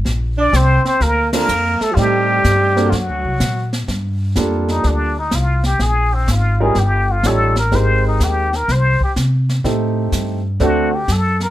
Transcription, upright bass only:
X:1
M:4/4
L:1/8
Q:"Swing" 1/4=125
K:Gm
V:1 name="Upright bass" clef=bass
B,,,2 C,, z D,,2 F,, z | A,,2 G,,2 (3^F,, D,, C,, B,,2 | G,,2 F,,2 D,,2 C,,2 | B,,,2 _A,,,2 G,,,2 =A,,,2 |
_A,,,2 E,,2 C,, z C,2 | A,,2 G,,2 D,,2 ^F,,2 |]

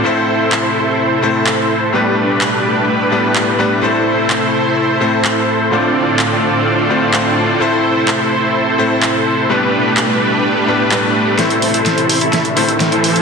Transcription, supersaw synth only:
X:1
M:4/4
L:1/16
Q:1/4=127
K:Am
V:1 name="Supersaw synth"
[EAc]16 | [A,DGB]16 | [EAc]16 | [A,,CDFAd]16 |
[EAc]16 | [A,DGB]16 | [EAc]3 [EAc]4 [EAe]2 z [EAc] z2 [EAc]3 |]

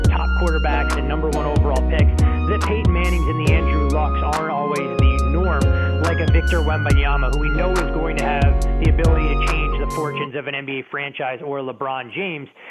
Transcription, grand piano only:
X:1
M:4/4
L:1/16
Q:"Swing 16ths" 1/4=70
K:Db
V:1 name="Grand piano"
z3 [_CEGBe]2 z [CEGBe]3 z [CEGBg]4 z2 | [A,D_F=FAd]4 z2 [DFAcd]3 z [CDFAc]6 | z3 [B,DFGd]2 z [B,DFGd]3 z [B,DFGB]4 z2 |]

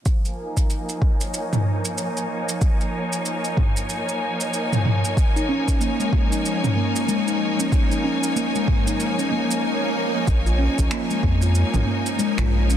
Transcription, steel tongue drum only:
X:1
M:4/4
L:1/16
Q:"Swing 16ths" 1/4=94
K:Bbm
V:1 name="Steel tongue drum"
z16 | z16 | z E D2 B, A,2 E z D B,2 A, E2 D | z E D2 B, A,2 E z D B, z4 z |
z F D2 B, A,2 F z D B,2 A, F2 D |]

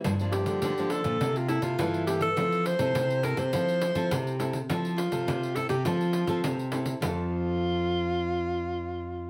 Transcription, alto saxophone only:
X:1
M:4/4
L:1/16
Q:1/4=103
K:F
V:1 name="Alto saxophone"
z2 G4 A3 F E F3 G A- | A2 c4 B c6- c z2 | z2 F4 A G F6 z2 | F16 |]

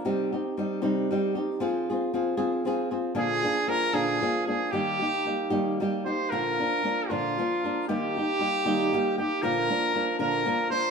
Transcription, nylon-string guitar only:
X:1
M:6/8
L:1/8
Q:3/8=77
K:Eb
V:1 name="Nylon-string guitar"
[C,G,CEG] [CEG] [G,CEG] [C,G,CEG] [G,CEG] [CEG] | [F,CFA] [CFA] [F,CFA] [F,CFA] [F,CFA] [CFA] | [B,,D,F,B,DA] [F,B,DA] [F,B,DA] [B,,D,F,B,DA] [F,B,DA] [F,B,DA] | [E,G,B,EG] [B,EG] [G,B,EG] [E,G,B,EG] [G,B,EG] [B,EG] |
[K:Bb] [B,,D,F,B,DB] [F,B,DB] [F,B,DB] [B,,D,F,B,DB] [F,B,DB] [F,B,DB] | [E,G,B,EG] [B,EG] [G,B,EG] [E,G,B,EG] [G,B,EG] [B,EG] | [B,,D,F,B,DB] [F,B,DB] [F,B,DB] [B,,D,F,B,DB] [F,B,DB] [F,B,DB] |]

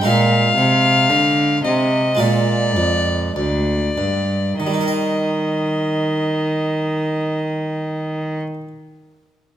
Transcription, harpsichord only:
X:1
M:4/4
L:1/8
Q:1/4=48
K:Eb
V:1 name="Harpsichord"
[A,EB]4 [A,FB]4 | [E,G,EBe]8 |]
V:2 name="Harpsichord" clef=bass
B,, C, D, C, B,, F,, D,, G,, | z8 |]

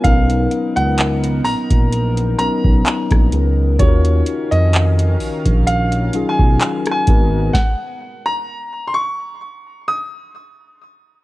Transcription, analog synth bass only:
X:1
M:4/4
L:1/16
Q:"Swing 16ths" 1/4=64
K:Abdor
V:1 name="Analog synth bass" clef=bass
=B,,,2 z ^C,,3 ^A,,, A,,,3 B,,, B,,, z A,,, C,,2 | E,,2 z F,,3 B,,, B,,,3 C,, C,, z2 A,,,2 | z16 |]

